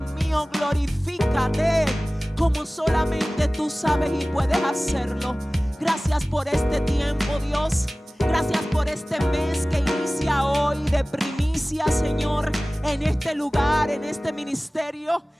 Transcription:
Already playing: upright bass C#2, upright piano F#3 C#4 D#4 F4 A#4
0.07 shaker
0.21 kick, closed hi-hat, shaker
0.39 shaker
0.54 snare, clap, closed hi-hat, shaker
0.72 kick, shaker
0.88 upright bass F#1, closed hi-hat, shaker
1.07 shaker
1.19 upright bass G#1, upright piano G#3 B3 D#4 F#4 A#4, kick, closed hi-hat, shaker
1.40 shaker
1.54 closed hi-hat, shaker
1.74 shaker
1.87 snare, clap, closed hi-hat, shaker
2.06 shaker
2.21 closed hi-hat, shaker
2.39 upright bass B1, kick, shaker
2.54 closed hi-hat, shaker
2.74 shaker
2.86 upright bass G#1, upright piano G#3 B3 D#4 F#4 A#4, kick, closed hi-hat, shaker
3.06 shaker
3.21 snare, clap, closed hi-hat, shaker
3.39 kick, shaker
3.54 closed hi-hat, shaker
3.74 shaker
3.85 upright bass D#2, upright piano F#3 C#4 D#4 F4 A#4, kick, closed hi-hat, shaker
4.07 shaker
4.21 closed hi-hat, shaker
4.40 kick, shaker
4.52 upright piano F#3 C#4 D#4 F4 A#4, snare, clap, closed hi-hat, shaker
4.73 shaker
4.88 upright bass C#2, closed hi-hat
5.07 shaker
5.21 closed hi-hat, shaker
5.40 shaker
5.54 kick, closed hi-hat, shaker
5.72 shaker
5.88 snare, clap, closed hi-hat, shaker
6.06 kick, shaker
6.21 upright bass F#1, closed hi-hat, shaker
6.40 shaker
6.52 upright bass G#1, upright piano G#3 B3 D#4 F#4 A#4, kick, closed hi-hat, shaker
6.73 shaker
6.87 kick, closed hi-hat, shaker
7.07 shaker
7.20 snare, clap, closed hi-hat, shaker
7.39 shaker
7.54 snare, closed hi-hat
7.72 upright bass B1, kick, shaker
7.87 closed hi-hat, shaker
8.07 shaker
8.20 upright bass G#1, upright piano G#3 B3 D#4 F#4 A#4, kick, closed hi-hat, shaker
8.39 shaker
8.54 snare, clap, closed hi-hat, shaker
8.72 kick, shaker
8.88 closed hi-hat, shaker
9.07 shaker
9.19 upright bass D#2, upright piano F#3 C#4 D#4 F4 A#4, kick, closed hi-hat, shaker
9.40 shaker
9.54 closed hi-hat, shaker
9.73 kick, shaker
9.86 upright piano F#3 C#4 D#4 F4 A#4, snare, clap, closed hi-hat, shaker
10.06 shaker
10.21 upright bass C#2, closed hi-hat
10.41 shaker
10.54 closed hi-hat, shaker
10.74 shaker
10.87 kick, closed hi-hat, shaker
11.06 shaker
11.21 snare, clap, closed hi-hat, shaker
11.39 kick, shaker
11.54 upright bass F#1, closed hi-hat, shaker
11.74 shaker
11.86 upright bass G#1, upright piano G#3 B3 D#4 F#4 A#4, kick, closed hi-hat, shaker
12.07 shaker
12.21 closed hi-hat, shaker
12.41 shaker
12.53 snare, clap, closed hi-hat, shaker
12.73 shaker
12.88 closed hi-hat
13.06 upright bass B1, kick, shaker
13.21 closed hi-hat, shaker
13.41 shaker
13.53 upright bass G#1, upright piano G#3 B3 D#4 F#4 A#4, kick, closed hi-hat, shaker
13.73 shaker

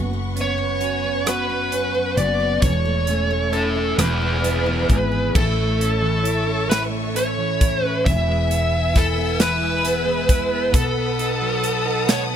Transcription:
Already playing: fretless electric bass F#1, clean electric guitar F#2 C#4, steel-string acoustic guitar B3 F#4, string section B4 F#5 C#6
0.13 steel-string acoustic guitar B3
0.36 clean electric guitar B3, steel-string acoustic guitar C#4, closed hi-hat
0.41 lead electric guitar C#5
0.58 steel-string acoustic guitar B3
0.80 clean electric guitar C#4, steel-string acoustic guitar F#4, closed hi-hat
1.04 steel-string acoustic guitar C#4
1.26 steel-string acoustic guitar B3 F#4, clean electric guitar F#4, lead electric guitar B4, cross-stick, closed hi-hat
1.72 steel-string acoustic guitar C#4, closed hi-hat
1.95 steel-string acoustic guitar B3
2.16 fretless electric bass F#1, clean electric guitar B3, steel-string acoustic guitar F#4, lead electric guitar D5, closed hi-hat
2.40 steel-string acoustic guitar C#4
2.61 fretless electric bass E1, steel-string acoustic guitar E3 A4, clean electric guitar E3, string section A4 E5, lead electric guitar C#5, kick, closed hi-hat
2.85 steel-string acoustic guitar A3
3.07 clean electric guitar A3, steel-string acoustic guitar C#4, closed hi-hat
3.31 steel-string acoustic guitar A3
3.52 clean electric guitar C#4, lead electric guitar A4, steel-string acoustic guitar A4, closed hi-hat
3.75 steel-string acoustic guitar C#4
3.98 fretless electric bass E1, steel-string acoustic guitar E3 G#4, clean electric guitar E3, string section G#4 B4 B5, lead electric guitar G#4 B4, cross-stick, closed hi-hat
4.22 steel-string acoustic guitar B3
4.44 clean electric guitar B3, steel-string acoustic guitar E4, closed hi-hat
4.66 steel-string acoustic guitar B3
4.88 fretless electric bass G#1, clean electric guitar G#3, steel-string acoustic guitar G#4, kick, closed hi-hat
5.12 steel-string acoustic guitar E4
5.34 fretless electric bass A1, clean electric guitar A2 E4, string section A4 C#5 E5 C#6, lead electric guitar A4, kick, crash
5.57 clean electric guitar A3
5.79 clean electric guitar C#4, closed hi-hat
6.02 clean electric guitar E3
6.24 clean electric guitar E4, closed hi-hat
6.47 clean electric guitar C#4
6.69 clean electric guitar A2 E4, lead electric guitar B4, snare, closed hi-hat
6.90 clean electric guitar A3
7.14 clean electric guitar C#4, lead electric guitar C#5, closed hi-hat
7.38 clean electric guitar E3
7.60 clean electric guitar E4, kick, closed hi-hat
7.82 clean electric guitar C#4, lead electric guitar B4
8.05 fretless electric bass E1, clean electric guitar E3 E4, string section B4 E5 G#5 E6, lead electric guitar E5, kick, closed hi-hat
8.28 clean electric guitar G#3
8.48 clean electric guitar B3, closed hi-hat
8.94 clean electric guitar E4, lead electric guitar A4, kick, snare, closed hi-hat
9.18 clean electric guitar B3
9.40 clean electric guitar E3 E4, lead electric guitar B4, snare, closed hi-hat
9.61 clean electric guitar G#3
9.85 clean electric guitar B3, closed hi-hat
10.05 clean electric guitar G#3
10.28 clean electric guitar E4, kick, closed hi-hat
10.51 clean electric guitar B3
10.72 fretless electric bass B1, clean electric guitar B2 A4, lead electric guitar A4, string section F#5 A5 D#6, kick, closed hi-hat
10.94 clean electric guitar B3
11.18 clean electric guitar D#4, closed hi-hat
11.42 clean electric guitar F#3
11.64 clean electric guitar A4, closed hi-hat
11.85 clean electric guitar D#4
12.08 clean electric guitar B2 A4, lead electric guitar C#5, snare, closed hi-hat
12.30 clean electric guitar B3

